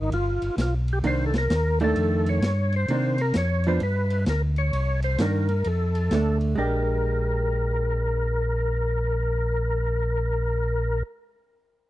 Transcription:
0.00 0.10 G#1 medium
0.00 0.12 D#3 medium
0.00 0.13 A#3 medium
0.11 0.39 G1 medium
0.11 0.55 F4 medium
0.11 ride medium
0.42 0.50 G1 soft
0.42 ride soft
0.57 1.02 B1 medium
0.57 snare medium
0.57 hi-hat pedal medium
0.57 ride medium
0.62 0.74 F4 medium
0.88 ride soft
0.93 0.99 G4 medium
1.03 1.48 C2 medium
1.03 1.31 D#3 medium
1.03 1.31 A#3 medium
1.03 1.32 D4 medium
1.03 1.25 C5 loud
1.03 ride medium
1.26 1.34 A4 medium
1.34 snare medium
1.34 ride soft
1.38 1.79 A#4 loud
1.50 1.94 D#2 medium
1.50 snare medium
1.50 hi-hat pedal medium
1.50 ride medium
1.80 2.39 D#3 medium
1.80 2.39 A3 medium
1.80 2.40 D4 medium
1.80 ride soft
1.84 2.29 A4 loud
1.96 2.41 F2 medium
1.96 ride medium
2.26 2.75 C#5 medium
2.26 ride soft
2.41 2.86 G2 medium
2.41 snare medium
2.41 hi-hat pedal soft
2.41 ride medium
2.72 3.21 C5 medium
2.72 ride soft
2.88 3.33 C3 medium
2.88 3.16 D#3 soft
2.88 3.16 A#3 soft
2.88 3.17 D4 soft
2.88 ride medium
3.18 3.36 A#4 medium
3.18 ride soft
3.34 3.79 F2 medium
3.34 3.67 C#5 medium
3.34 snare medium
3.34 hi-hat pedal medium
3.34 ride medium
3.64 3.80 F3 medium
3.64 3.80 B3 medium
3.64 ride soft
3.68 3.81 D4 medium
3.68 3.81 C5 medium
3.80 4.26 G2 medium
3.80 4.25 B4 medium
3.80 ride medium
4.10 ride soft
4.26 4.71 D2 medium
4.26 4.42 A#4 medium
4.26 snare medium
4.26 hi-hat pedal soft
4.26 ride medium
4.56 5.00 C#5 medium
4.56 ride soft
4.73 5.17 C2 medium
4.73 ride medium
5.02 5.20 C5 medium
5.02 ride soft
5.18 5.63 G2 medium
5.18 5.46 D#3 medium
5.18 5.47 A#3 medium
5.18 5.47 D4 medium
5.18 5.68 A#4 medium
5.18 snare medium
5.18 hi-hat pedal medium
5.18 ride medium
5.49 ride soft
5.64 6.10 F2 medium
5.64 6.38 A4 medium
5.64 ride medium
5.95 ride soft
6.11 6.56 D2 medium
6.11 6.55 A3 medium
6.11 6.56 D4 medium
6.11 snare medium
6.11 hi-hat pedal soft
6.11 ride medium
6.41 ride soft
6.56 11.02 A#1 medium
6.56 11.35 G#3 medium
6.56 11.38 D4 medium
6.56 11.38 G4 medium
6.56 11.03 A#4 medium

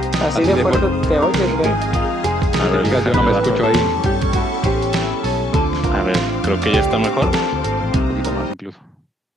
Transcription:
0.00 0.32 C2 loud
0.00 0.51 C3 medium
0.00 0.51 G3 medium
0.00 0.39 A#3 medium
0.00 0.51 A#3 medium
0.00 0.40 C4 medium
0.00 0.13 D#4 medium
0.00 0.41 D#4 medium
0.00 0.41 G4 medium
0.00 0.42 G4 medium
0.00 0.42 C5 medium
0.00 0.42 A#5 medium
0.00 3.10 D#6 medium
0.00 closed hi-hat soft
0.13 0.76 D#4 medium
0.13 snare loud
0.13 closed hi-hat medium
0.41 0.68 F1 medium
0.41 0.72 F2 medium
0.41 2.79 G#3 medium
0.41 2.80 C4 medium
0.41 2.80 D#4 medium
0.41 3.11 G#4 medium
0.41 0.61 G#4 medium
0.41 3.11 F5 medium
0.41 open hi-hat medium
0.46 2.81 G5 medium
0.73 1.22 F1 loud
0.73 3.12 F2 medium
0.73 1.22 C5 loud
0.73 kick loud
0.73 closed hi-hat medium
1.03 1.63 D#3 medium
1.03 1.21 A#4 medium
1.03 kick medium
1.03 closed hi-hat medium
1.22 1.64 A#4 loud
1.33 1.58 C2 medium
1.33 2.22 G#3 medium
1.33 1.51 C5 medium
1.33 snare loud
1.33 closed hi-hat medium
1.63 2.02 G#1 loud
1.63 3.21 D#3 medium
1.63 1.95 G#4 medium
1.63 closed hi-hat medium
1.81 2.10 D#5 medium
1.81 closed hi-hat soft
1.93 2.52 D#4 medium
1.93 2.25 F4 medium
1.93 kick medium
1.93 closed hi-hat medium
2.23 2.48 F1 loud
2.23 2.82 G#3 medium
2.23 2.80 G#4 medium
2.23 2.41 C5 medium
2.23 closed hi-hat medium
2.42 kick loud
2.42 closed hi-hat soft
2.53 2.78 C2 medium
2.53 3.21 D#4 medium
2.53 2.71 A#4 medium
2.53 snare loud
2.53 closed hi-hat medium
2.83 3.08 G1 medium
2.83 3.21 G#3 medium
2.83 3.01 G#4 loud
2.83 open hi-hat soft
3.12 3.62 A1 loud
3.12 5.53 A2 medium
3.12 4.60 G3 medium
3.12 4.61 B3 medium
3.12 3.22 C4 soft
3.12 5.52 A4 medium
3.12 3.59 B4 loud
3.12 5.52 A5 medium
3.12 5.52 C#6 medium
3.12 kick loud
3.12 closed hi-hat medium
3.16 4.62 E4 medium
3.21 4.63 C#4 medium
3.43 4.01 G3 medium
3.43 3.61 A#4 medium
3.43 closed hi-hat medium
3.63 4.05 A4 loud
3.73 3.98 E2 loud
3.73 4.61 C#4 medium
3.73 3.91 C5 medium
3.73 snare loud
3.73 closed hi-hat medium
4.03 4.43 G2 loud
4.03 5.61 G3 medium
4.03 4.13 G4 medium
4.03 kick medium
4.03 closed hi-hat medium
4.21 4.50 C#5 medium
4.21 kick medium
4.21 closed hi-hat soft
4.33 4.91 E4 medium
4.33 4.62 F#4 medium
4.33 kick medium
4.33 closed hi-hat loud
4.63 5.12 A1 loud
4.63 5.54 G3 soft
4.63 5.54 B3 soft
4.63 5.22 C#4 medium
4.63 5.54 C#4 soft
4.63 5.55 E4 medium
4.63 5.21 G4 medium
4.63 4.81 C5 medium
4.63 kick medium
4.63 closed hi-hat medium
4.83 closed hi-hat soft
4.92 5.61 E4 medium
4.92 snare loud
4.92 closed hi-hat medium
5.23 5.48 B1 medium
5.23 5.61 C#4 medium
5.23 5.41 A4 medium
5.23 open hi-hat soft
5.52 6.02 D2 loud
5.52 7.93 D3 medium
5.52 7.89 A3 medium
5.52 7.90 C4 medium
5.52 7.91 D4 medium
5.52 5.63 A4 loud
5.52 8.54 C5 medium
5.52 7.91 F5 medium
5.52 7.91 D6 medium
5.52 kick loud
5.52 closed hi-hat medium
5.57 7.92 F4 medium
5.73 snare soft
5.83 6.43 A3 medium
5.83 6.73 F4 loud
5.83 6.01 A#4 medium
5.83 kick medium
5.83 closed hi-hat medium
6.14 6.38 A1 medium
6.14 7.03 C4 medium
6.14 6.31 C5 medium
6.14 snare loud
6.14 closed hi-hat medium
6.44 6.68 F2 loud
6.44 8.01 A3 medium
6.44 closed hi-hat medium
6.62 6.91 D5 medium
6.62 closed hi-hat soft
6.73 6.88 D2 loud
6.73 7.32 F4 medium
6.73 7.21 G4 medium
6.73 kick medium
6.73 closed hi-hat medium
6.92 7.02 A1 medium
7.03 7.63 C4 medium
7.03 7.21 C5 medium
7.03 closed hi-hat medium
7.22 7.32 F2 medium
7.22 7.32 A4 medium
7.22 kick loud
7.22 closed hi-hat soft
7.33 8.01 F4 medium
7.33 7.78 A4 medium
7.33 7.51 A#4 medium
7.33 snare loud
7.33 closed hi-hat medium
7.52 7.62 D2 medium
7.63 7.79 G#1 medium
7.63 8.53 C4 medium
7.63 7.81 A4 medium
7.63 closed hi-hat medium
7.82 7.92 A1 medium
7.92 8.42 C2 loud
7.92 8.54 C3 medium
7.92 8.54 A#3 medium
7.92 8.54 C4 medium
7.92 8.54 D#4 medium
7.92 8.54 A#5 medium
7.92 8.54 D#6 loud
7.92 kick loud
7.92 closed hi-hat medium
7.97 8.54 G4 medium
8.23 8.54 G3 medium
8.23 8.41 A#4 medium
8.23 closed hi-hat medium

